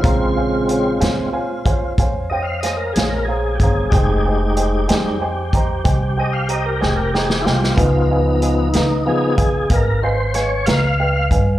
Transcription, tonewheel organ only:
X:1
M:12/8
L:1/16
Q:3/8=62
K:Fm
V:1 name="Tonewheel organ"
F12 z2 e f e B A B A2 [GA]2- | [GA]2 z12 e f e B A B A2 [=EF]2- | [=EF]2 z2 _E4 A4 B2 c2 d2 f4 z2 |]
V:2 name="Tonewheel organ"
[D,A,C]6 [D,A,C]2 z16 | [A,EG]6 [G,A,E]2 z16 | [F,_CE]6 z2 [F,CE]2 z12 z2 |]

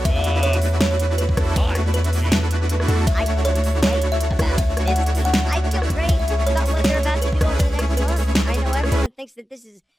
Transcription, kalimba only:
X:1
M:4/4
L:1/16
Q:"Swing 16ths" 1/4=159
K:A
V:1 name="Kalimba"
e e z2 c4 c c z2 B z3 | B z3 B4 z8 | e e z2 c4 c c z e4 z | e z2 f z3 f3 z6 |
e e z2 c4 c c z2 B z3 | B z3 B4 z8 |]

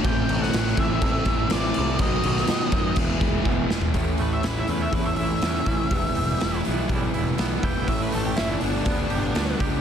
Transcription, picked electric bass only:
X:1
M:4/4
L:1/8
Q:1/4=122
K:Ador
V:1 name="Picked electric bass" clef=bass
A,,, A,,, A,,, A,,, A,,, A,,, A,,, C,, | B,,, B,,, B,, F,, E,,, E,,, E,,, E,,, | [K:Amix] A,,, A,,, A,,, E,, E,, A,,, E,, A,,, | E,,, E,,, E,,, B,,, B,,, E,,, B,,, E,,, |
A,,, A,,, F,,, G,,, D,, G,,, D,, C,, |]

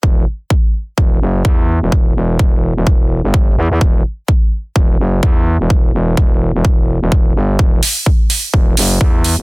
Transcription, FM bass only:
X:1
M:4/4
L:1/16
Q:"Swing 16ths" 1/4=127
K:Em
V:1 name="FM bass" clef=bass
E,,,2 z6 E,,,2 F,,,2 E,,3 E,,,- | E,,,2 E,,,2 E,,,3 E,,,4 G,,,3 E,, E,, | E,,,2 z6 E,,,2 F,,,2 E,,3 E,,,- | E,,,2 E,,,2 E,,,3 E,,,4 E,,,3 G,,,2 |
E,,,2 z6 E,,,2 F,,,2 E,,3 E,,, |]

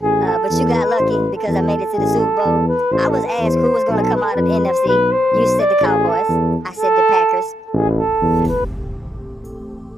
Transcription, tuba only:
X:1
M:2/4
L:1/8
Q:"Swing 16ths" 1/4=125
K:Am
V:1 name="Tuba" clef=bass
A,,,2 E,,2 | A,,,2 E,,2 | A,,,2 E,,2 | A,,,2 E,,2 |
B,,,2 F,,2 | B,,,2 B,,,2 | A,,,2 E,,2 | z4 |
A,,,2 E,,2 |]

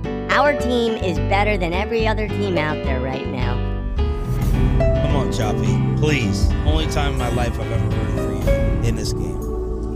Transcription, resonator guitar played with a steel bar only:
X:1
M:4/4
L:1/8
Q:1/4=107
K:G
V:1 name="Resonator guitar played with a steel bar"
z d A3 z3 | z d B3 z3 | z e B3 z3 | z4 z _e ^c2 |]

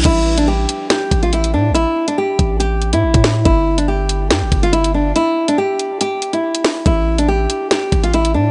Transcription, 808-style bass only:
X:1
M:4/4
L:1/16
Q:1/4=141
K:Ephr
V:1 name="808-style bass" clef=bass
A,,,6 z4 A,,,4 A,,3/2 A,,,/2- | A,,, z4 z A,,,4- A,,, A,, A,,, A,,3 | G,,,8 G,, G,,, G,,,6 | z16 |
A,,,6 z4 A,,,4 A,,3/2 z/2 |]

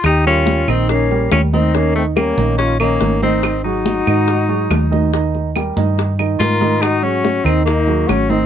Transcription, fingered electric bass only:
X:1
M:4/4
L:1/8
Q:1/4=142
K:Ab
V:1 name="Fingered electric bass" clef=bass
E,,3 B,,,3 E,,2- | E,,3 B,,,3 A,,,2- | A,,,3 A,,3 E,,2- | E,,3 G,,3 A,,2- |
A,,3 E,,3 A,,,2 |]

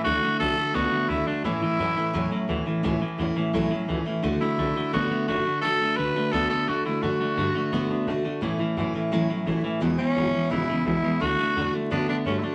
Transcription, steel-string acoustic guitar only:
X:1
M:4/4
L:1/8
Q:1/4=172
K:A
V:1 name="Steel-string acoustic guitar"
[D,A,DF] [A,DF] [D,A,DF] [A,DF] [D,A,DF] [A,DF] [D,A,DF] [A,DF] | [A,,E,A,CE] [A,CE] [E,A,CE] [A,CE] [A,,E,A,CE] [A,CE] [E,A,CE] [A,CE] | [A,,E,A,CE] [A,CE] [E,A,CE] [A,CE] [A,,E,A,CE] [A,CE] [E,A,CE] [A,CE] | [D,A,DF] [A,DF] [D,A,DF] [A,DF] [D,A,DF] [A,DF] [D,A,DF] [A,DF] |
[D,A,DF] [A,DF] [D,A,DF] [A,DF] [D,A,DF] [A,DF] [D,A,DF] [A,DF] | [D,A,DF] [A,DF] [D,A,DF] [A,DF] [D,A,DF] [A,DF] [D,A,DF] [A,DF] | [A,,E,A,CE] [A,CE] [E,A,CE] [A,CE] [A,,E,A,CE] [A,CE] [E,A,CE] [A,CE] | [E,,B,,E,G,B,E] [E,G,B,E] [E,G,B,E] [E,G,B,E] [E,,B,,E,G,B,E] [E,G,B,E] [E,G,B,E] [E,G,B,E] |
[D,A,DF] [A,DF] [D,A,DF] [A,DF] [D,A,DF] [A,DF] [D,A,DF] [A,DF] |]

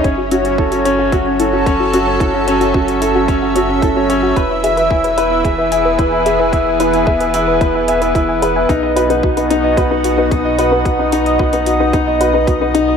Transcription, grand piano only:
X:1
M:4/4
L:1/16
Q:1/4=111
K:E
V:1 name="Grand piano"
C z F C A C C z F C A C C z F C | A C C z F C A C C z F C A C C z | B E e E E z B E e E E z B E e E | E z B E e E E z B E e E E z B E |
D d B D z D D d B D z D D d B D | z D D d B D z D D d B D z D D d |]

